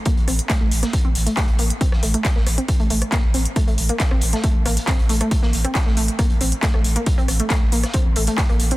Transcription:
<<
  \new Staff \with { instrumentName = "Synth arpeggio sound" } { \time 4/4 \key a \phrygian \tempo 4 = 137 bes16 r16 c'16 r16 a16 a16 r16 bes16 r16 c'16 r16 a16 a16 r16 bes16 r16 | c'16 r16 a16 a16 r16 bes16 r16 c'16 r16 a16 a16 r16 bes16 r16 c'16 r16 | a16 a16 r16 bes16 r16 c'16 r16 a16 a16 r16 bes16 r16 c'16 r16 a16 a16 | r16 bes16 r16 c'16 r16 a16 a16 r16 bes16 r16 c'16 r16 a16 a16 r16 bes16 |
r16 c'16 r16 a16 a16 r16 bes16 r16 c'16 r16 a16 a16 r16 bes16 r16 c'16 | }
  \new Staff \with { instrumentName = "Sub bass" } { \clef bass \time 4/4 \key a \phrygian r16 a,,16 a,,16 r8 a,,16 a,,16 r8 a,,16 a,,16 r8 a,,16 a,,16 r16 | r16 a,,16 a,,16 r8 a,,16 a,,16 r8 a,,16 a,,16 r8 a,,16 a,,16 r16 | r16 a,,16 a,,16 r8 a,,16 a,,16 r8 a,,16 a,,16 r8 a,,16 a,,16 r16 | r16 a,,16 a,,16 r8 a,,16 a,,16 r8 a,,16 a,,16 r8 a,,16 a,,16 r16 |
r16 a,,16 a,,16 r8 a,,16 a,,16 r8 a,,16 a,,16 r8 a,,16 a,,16 r16 | }
  \new DrumStaff \with { instrumentName = "Drums" } \drummode { \time 4/4 <hh bd>16 hh16 <hh hho ss>16 hh16 <hc hh bd sn>8 <hh hho>16 <hh ss sn>16 <hh bd>8 <hh hho>16 hh16 <hc hh bd ss sn>16 hh16 <hh hho>16 hh16 | <hh bd>16 <ss sn>16 <hh hho>16 hh16 <hc hh bd sn>16 sn16 <hh hho ss>16 hh16 <hh bd>16 hh16 <hh hho>16 <hh ss>16 <hc hh bd sn>8 <hh hho>16 hh16 | <hh bd ss>16 hh16 <hh hho>16 hh16 <hc hh bd sn>16 ss16 <hh hho>16 <hh sn>16 <hh bd>8 <hh hho ss>16 hh16 <hc hh bd sn>16 hh16 <hh hho>16 <hh ss>16 | <hh bd>16 sn16 <hh hho>16 <hh ss>16 <hc hh bd sn>16 sn16 <hh hho>16 hh16 <hh bd ss>16 hh16 <hh hho>16 hh16 <hc hh bd sn>16 ss16 <hh hho>16 hh16 |
<hh bd>16 hh16 <hh hho ss>16 hh16 <hc hh bd sn>8 <hh hho>16 <hh ss sn>16 <hh bd>8 <hh hho>16 hh16 <hc hh bd ss sn>16 hh16 <hh hho>16 hh16 | }
>>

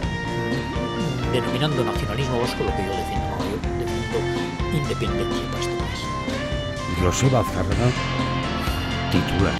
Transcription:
<<
  \new Staff \with { instrumentName = "Lead electric guitar" } { \time 4/4 \key f \major \tempo 4 = 125 bes'8 bes'4 d''8 f''8 e''8 d''8 ees''8~ | ees''8 ees''8 g'2 r4 | a'8 a'4 c''8 e''8 d''4 c''8 | c''4 d''4 c''4. r8 |
r8 c''4 e''8 f''4 g''4 | }
  \new Staff \with { instrumentName = "Clean electric guitar" } { \time 4/4 \key f \major r8 <bes d' f' bes'>8 r8 <bes d' f' bes'>8 r8 <bes d' f' bes'>8 r8 <bes d' f' bes'>8 | r8 <ees g bes ees'>8 r8 <ees g bes ees'>8 r8 <ees g bes ees'>8 r8 <f a c' f'>8 | r8 <f a c' f'>8 r8 <f a c' f'>8 r8 <f a c' f'>8 r8 <f a c' f'>8 | r8 <g, c g e'>8 r8 <g, c g e'>8 r8 <g c' d' g'>8 r8 <g c' d' g'>8 |
r1 | }
  \new Staff \with { instrumentName = "Overdriven electric guitar" } { \time 4/4 \key f \major r1 | r1 | r1 | r1 |
<f, c f a c' f'>2.~ <f, c f a c' f'>8 <bes, f bes d' f' bes'>8 | }
  \new Staff \with { instrumentName = "Overdriven electric guitar" } { \time 4/4 \key f \major r1 | r1 | r1 | r1 |
<f, c f a c' f'>8 <f a c' f'>8 <f a c' f'>4. <f a c' f'>8 <f, c f a c' f'>8 <bes, f bes d' f' bes'>8 | }
  \new Staff \with { instrumentName = "Fingered electric bass" } { \clef bass \time 4/4 \key f \major bes,,8 bes,,8 d,,8 bes,,8 bes,,8 bes,,8 bes,,4 | ees,,8 ees,,8 ees,,8 ees,,8 ees,,8 ees,,8 ees,,8 f,,8 | f,,8 f,,8 a,,8 f,,8 f,,8 f,,8 f,,4 | c,,8 c,,8 c,,8 fis,,8 g,,8 g,,8 g,,8 e,,8 |
f,,8 f,,8 f,,8 d,,8 f,,8 f,,8 a,,8 bes,,8 | }
  \new DrumStaff \with { instrumentName = "Drums" } \drummode { \time 4/4 <hho bd>8 hho8 <hho sn>8 <hho bd>8 hho8 <hho bd>8 <hho sn>8 hho8 | <hho bd>8 hho8 <hho sn>8 <hho bd>8 hho8 <hho bd>8 <hho sn>8 <hho bd>8 | hho8 hho8 <hho sn>8 <hho bd>8 hho8 <hho bd>8 <hho sn>8 hho8 | <hho bd>8 hho8 <hho sn>8 <hho bd>8 hho16 sn16 <hho bd>8 <hho sn>8 hho8 |
<cymc bd>8 cymc8 <cymc sn>8 cymc8 <cymc bd>8 cymc8 <cymc sn>16 sn16 <cymc bd>8 | }
>>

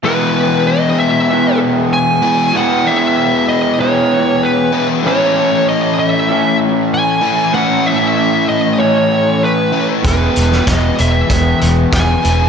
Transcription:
<<
  \new Staff \with { instrumentName = "Lead electric guitar" } { \time 4/4 \key e \major \tempo 4 = 96 b'4 dis''8 e''4 r8 gis''4 | fis''8 e''4 dis''8 cis''4 b'8. r16 | cis''4 dis''8 e''4 r8 gis''4 | fis''8 e''4 dis''8 cis''4 b'8. r16 |
b'4 dis''8 e''4 r8 gis''4 | }
  \new Staff \with { instrumentName = "Clean electric guitar" } { \time 4/4 \key e \major <e gis b e'>2 <e gis b e'>2 | <e gis b e'>2 <e gis b e'>2 | <a, e a cis' e'>2 <a, e a cis' e'>2 | <a, e a cis' e'>2 <a, e a cis' e'>2 |
<e gis b e'>2 <e gis b e'>2 | }
  \new Staff \with { instrumentName = "Overdriven electric guitar" } { \clef bass \time 4/4 \key e \major <e, b, e gis b e'>2.~ <e, b, e gis b e'>8 <e, b, e gis b e'>8 | <e, b, e gis b e'>2.~ <e, b, e gis b e'>8 <e, b, e gis b e'>8 | <a, e a cis' e'>2.~ <a, e a cis' e'>8 <a, e a cis' e'>8 | <a, e a cis' e'>2.~ <a, e a cis' e'>8 <a, e a cis' e'>8 |
<e, b, e gis b e'>2.~ <e, b, e gis b e'>8 <e, b, e gis b e'>8 | }
  \new Staff \with { instrumentName = "Fingered electric bass" } { \clef bass \time 4/4 \key e \major r1 | r1 | r1 | r1 |
e,,8 e,,8 e,,8 e,,8 e,,8 e,,8 e,,8 e,,8 | }
  \new DrumStaff \with { instrumentName = "Drums" } \drummode { \time 4/4 r4 r4 r4 r4 | r4 r4 r4 r4 | r4 r4 r4 r4 | r4 r4 r4 r4 |
<hh bd>8 hh16 sn16 <hh bd sn>8 hh8 <hh bd>8 hh8 <hh bd sn>8 hh8 | }
>>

